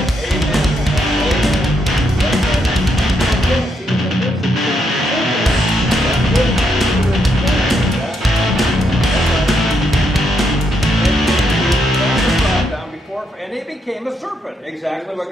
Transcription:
0.09 kick, crash
0.31 G1 G2 D3, kick, crash
0.42 G1 G2 D3, kick
0.52 G1 G2 D3, snare, crash
0.64 G1 G2 D3, kick
0.76 crash
0.87 G1 G2 D3, kick
0.97 G1 G2 D3 G3, kick, crash
1.20 crash
1.27 A1 A2, kick
1.32 A2 E3
1.42 G1 G2 D3, snare, crash
1.54 G1 G2 D3, kick
1.64 G1 G2 D3, kick, crash
1.86 B0 B1 F#2, kick, crash
1.98 B0 B1 F#2, kick
2.09 crash
2.20 G1 G2 D3, kick
2.30 B0 B1 F#2, snare, crash
2.43 B0 B1 F#2, kick
2.54 B0 B1 F#2, kick, crash
2.65 C#1 C#2 G#2, kick
2.76 B0 B1 F#2, kick, crash
2.87 B0 B1 F#2, kick
2.98 D1 D2 A2, kick, crash
3.09 B0 B1 F#2, kick
3.20 B0 B1 F#2, snare, crash
3.31 B0 B1 F#2, kick
3.43 E1 E2 B2, kick, crash
3.88 B1 F#2
3.99 B1 F#2
4.11 B1 F#2
4.22 B1 F#2
4.43 B1 F#2
4.56 G2 D3
4.67 F#2 C#3
4.80 A2 E3
4.91 F#2 C#3
5.02 D2 A2 D3
5.25 E2 B2
5.36 A2 E3
5.46 B0 B1 F#2, kick, crash
5.57 A1 A2 E3 A3
5.69 ride
5.79 B0 B1 F#2
5.89 C#1 C#2 G#2, snare, ride
5.93 C#3
6.12 B0 B1 F#2, ride
6.24 B0 B1 F#2
6.35 A1 A2 E3, kick, ride
6.47 B0 B1 F#2
6.58 B0 B1 F#2 B2, kick, ride
6.80 snare, ride
6.92 B0 B1 F#2
7.03 ride
7.15 B0 B1 F#2
7.25 B0 B1 F#2, kick, ride
7.36 B0 B1 F#2
7.45 D1 D2 A2, kick, ride
7.49 A2
7.56 B0 B1 F#2
7.61 F#2
7.69 B0 B1 F#2, snare, ride
7.77 B0 B1 F#2
7.83 B1 F#2
7.89 muted distorted electric guitar stroke, muted fingered electric bass stroke, ride
7.94 muted distorted electric guitar stroke
8.14 ride
8.21 A2 E3 A3
8.25 A1 A2 E3 A3, kick
8.36 ride
8.47 B0 B1 F#2
8.55 C#2 G#2, ride
8.59 C#1 C#2 G#2, snare
8.69 B0 B1 F#2
8.81 ride
8.92 B0 B1 F#2
9.03 G1 G2 D3, kick, crash
9.15 E1 E2 B2 E3
9.26 ride
9.38 G1 G2 D3
9.48 A1 A2 E3 A3, snare, ride
9.71 G1 G2 D3, ride
9.82 G1 G2 D3
9.93 E1 E2 B2, kick, ride
10.05 G1 G2 D3
10.16 G1 G2 D3 G3, kick, ride
10.38 snare, ride
10.50 G1 G2 D3
10.61 ride
10.72 G1 G2 D3
10.83 A1 A2 E3 A3, kick, ride
11.05 D2 D3 A3 D4, kick, ride
11.27 D2 D3 A3, snare, ride
11.38 G1 G2 D3, kick
11.49 A1 A2 E3, ride
11.60 C2 C3 G3 C4
11.72 kick, ride
11.94 ride
12.16 G1 G2 D3, snare
12.27 A1 A2 E3, snare
12.38 B0 B1 F#2 B2, kick, crash

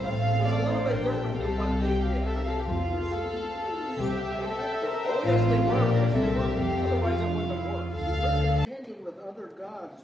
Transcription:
0.04 A1 A2 C4 A4 F5
0.48 D5
0.69 C5
0.91 A#1 A#2 D4 G4 A#4 G5
1.13 A4
1.35 C2 C3 C4 G4 A4 F5
1.80 C4 G4 G5
2.02 F5
2.24 C4 G4 A4 E5
2.36 A#4
2.47 A4 F5
2.58 G4
2.68 F1 F2 A3 C4 F4 F5
2.79 C4
2.90 F4
3.01 A4
3.11 F4 A4
3.23 C4
3.34 A3
3.44 C4
3.55 F4 A4
3.66 A4
3.77 F4
3.87 C4
3.98 C2 C3 G4 C5 E5
4.09 E5
4.19 G5
4.30 E5
4.40 A4 C5
4.51 E5
4.62 G5
4.72 E5
4.83 A#4 C5
4.94 E5
5.05 C5 G5
5.16 E5
5.26 A1 A2 C4 F4 C5 F5
5.48 E5
5.69 A#1 A#2 D4 G4 A#4 D5
5.91 A#4
6.13 C2 C3 C4 A4 A#4 E5
6.37 G4
6.58 F1 F2 C4 G4 A4 F5
7.03 C4 F4 F5
7.26 D4
7.49 E4
7.71 F4
7.94 D2 D3 A4 F5
8.60 A5

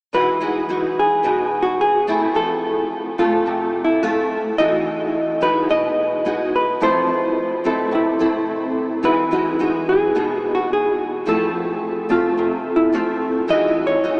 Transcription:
0.13 E3 G#3 D#4 F#4 B4
0.40 G#3 D#4 F#4
0.69 G#3 D#4 F#4
0.99 G#4
1.23 B2 G#3 D#4 F#4
1.62 F#4
1.81 G#4
2.07 A3 C4 E4
2.34 F3 A4
3.18 A3 C4 F4
3.46 C3
3.84 E4
4.03 A3 C4 F4
4.58 E3 G#3 D#4 F#4 D#5
5.41 G#3 D#4 F#4 B4
5.69 B2 D#5
6.25 G#3 D#4 F#4
6.56 B4
6.80 F3 A3 C4 E4 C5
7.64 A3 C4 E4 A4
7.91 C3 E4
8.19 A3 C4 E4
9.03 E3 G#3 D#4 F#4 B4
9.31 G#3 D#4 F#4
9.59 G#3 D#4 F#4
9.89 G#4
10.15 B2 G#3 D#4 F#4
10.55 F#4
10.73 G#4
11.26 F3 A3 C4 E4 A4
12.09 A3 C4 F4
12.38 C3
12.76 E4
12.93 A3 C4 F4
13.48 E3 G#3 D#4 F#4 D#5
13.87 C#5
14.04 G#3 D#4 F#4

